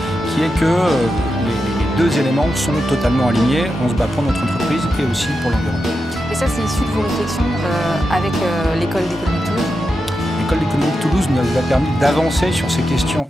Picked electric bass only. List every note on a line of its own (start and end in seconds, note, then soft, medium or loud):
0.00 0.19 F#1 medium
0.24 0.49 E2 medium
0.55 0.81 A1 medium
0.87 1.18 B1 medium
1.18 1.43 C2 medium
1.50 1.75 C2 medium
1.80 2.05 C2 medium
2.11 2.36 A2 medium
2.43 2.68 C2 medium
2.73 2.98 C2 medium
3.04 3.30 G1 medium
3.35 3.61 C2 medium
3.66 3.91 G#1 medium
3.97 4.23 A1 medium
4.29 4.54 F#2 medium
4.60 4.85 A1 medium
4.91 5.17 F#1 medium
5.22 5.48 E1 medium
5.53 5.79 E1 medium
5.84 6.10 E2 medium
6.15 6.41 E1 medium
6.47 6.72 D2 medium
6.78 7.03 D2 medium
7.09 7.34 F#1 medium
7.40 7.65 G1 medium
7.71 7.96 G1 medium
8.02 8.28 D2 medium
8.33 8.59 G1 medium
8.64 8.90 A1 medium
8.95 9.21 A1 medium
9.26 9.52 F#2 medium
9.57 9.83 A1 medium
9.89 10.14 F#1 medium
10.19 10.45 E2 medium
10.51 10.76 A1 medium
10.82 11.07 A2 medium
11.12 11.38 E1 medium
11.44 11.69 E1 medium
11.74 12.00 E1 medium
12.05 12.30 D2 medium
12.36 12.62 E1 medium
12.66 12.92 E1 medium
12.98 13.20 G#1 medium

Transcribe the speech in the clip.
qui est que euh, les, deux éléments sont totalement alignés. On se bat pour notre entreprise et aussi pour l'environnement. Et ça, c'est issu de vos réflexions euh, avec euh, l'école d'économie de Toulouse? L'école d'économie de Toulouse nous a permis d'avancer sur ces questions.